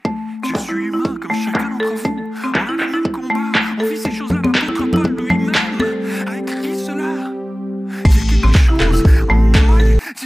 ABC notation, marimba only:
X:1
M:4/4
L:1/16
Q:"Swing 16ths" 1/4=120
K:Am
V:1 name="Marimba"
A, z2 C z E z E z2 A, z A, z A z | A, z2 C z E z E z2 A, z A, z A z | A, z2 C z E z E z2 A, z A, z A z | z16 |
A, z2 C z E z E z2 A, z A, z A z |]